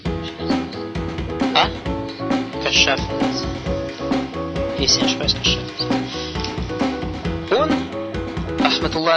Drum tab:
RD |x-x-x-x-x-xxx-xx|x-x-x-x-x-xxx-xx|x-x-x-x-x-xxx-xx|x-x-x-x-x-xxx-xx|
HH |----------------|----------------|----------------|----------------|
SD |----o----o--o--o|----o-------o--o|----o----o--o--o|----o----o--o--o|
BD |o-------o-o---o-|o-------o-o---o-|o-------o-o---o-|o-------o-o---o-|

RD |x-x-x-x-x-xxx-xx|
HH |--------------o-|
SD |----o----o--o--o|
BD |o-------o-o---o-|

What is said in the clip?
а? Кашаф называется. Если не ошибаюсь, Кашаф. Он, Ахматуллах